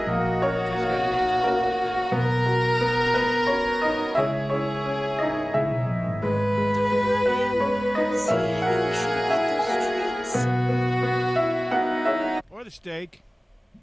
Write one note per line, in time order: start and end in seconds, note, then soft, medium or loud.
0.00 0.38 D#4 medium
0.00 0.38 F#4 medium
0.00 0.10 G#4 medium
0.00 0.38 A#4 medium
0.00 0.43 D#5 loud
0.07 1.40 A#1 medium
0.07 0.74 A#3 medium
0.07 2.14 F#4 loud
0.42 1.41 C#4 medium
0.42 1.42 F#4 medium
0.42 1.41 A#4 medium
0.42 1.40 C#5 loud
0.75 1.43 A#3 medium
1.44 1.92 A#3 medium
1.44 1.92 C#4 soft
1.44 2.10 F#4 medium
1.44 1.92 A#4 medium
2.12 3.44 B1 loud
2.12 2.79 B3 medium
2.12 4.16 A#4 loud
2.46 3.47 F#4 medium
2.81 3.15 B3 medium
3.14 3.47 B3 medium
3.14 3.49 B4 medium
3.47 3.81 C#4 medium
3.47 4.15 F#4 medium
3.47 3.83 C#5 medium
3.82 4.16 D#4 medium
3.82 4.17 D#5 loud
4.15 5.51 C#2 medium
4.15 4.52 C#4 medium
4.15 4.50 E4 medium
4.15 5.85 G#4 loud
4.15 4.50 G#4 medium
4.15 4.48 C#5 medium
4.15 4.51 E5 loud
4.50 4.84 C#4 medium
4.50 5.17 E4 medium
4.50 5.52 G#4 medium
4.50 5.21 C#5 medium
4.85 6.19 C#4 medium
5.19 5.51 D#5 medium
5.23 5.54 D#4 medium
5.54 5.70 C#2 medium
5.54 6.04 E4 medium
5.54 5.55 G#4 medium
5.54 6.04 G#4 medium
5.54 6.02 E5 medium
5.71 5.87 B1 medium
5.89 6.05 A#1 medium
6.07 6.22 G#1 medium
6.22 7.57 G#1 loud
6.22 6.56 G#3 medium
6.22 8.30 B4 loud
6.58 6.90 G#3 medium
6.92 7.59 G#3 medium
7.26 7.59 B3 medium
7.26 7.62 B4 medium
7.60 8.27 G#3 medium
7.60 7.94 C#4 medium
7.60 7.92 C#5 medium
7.95 8.28 D#4 medium
7.95 8.30 D#5 medium
8.28 9.63 A#1 medium
8.28 8.61 A#3 medium
8.28 8.62 E4 medium
8.28 10.36 G#4 loud
8.28 8.62 A#4 medium
8.28 8.62 C#5 medium
8.28 8.64 E5 medium
8.62 8.96 A#3 soft
8.62 9.27 F#5 loud
8.66 9.29 F#4 medium
8.66 9.29 A#4 medium
8.97 9.64 A#3 medium
9.30 9.58 E4 medium
9.30 9.59 E5 medium
9.59 9.66 G#5 medium
9.66 10.32 A#3 medium
9.66 10.15 F#4 medium
9.66 10.15 A#4 medium
9.66 10.14 F#5 medium
10.34 11.67 B1 loud
10.34 10.67 B3 medium
10.34 11.72 F#4 loud
10.69 11.01 B3 medium
11.03 11.70 B3 medium
11.36 11.69 E4 medium
11.36 11.72 E5 medium
11.71 12.38 B3 medium
11.71 12.42 D#4 loud
11.71 12.04 F#4 medium
11.71 12.06 F#5 loud
12.05 12.42 E4 medium
12.05 12.42 G#4 medium
12.05 12.42 C#5 medium
12.05 12.42 E5 loud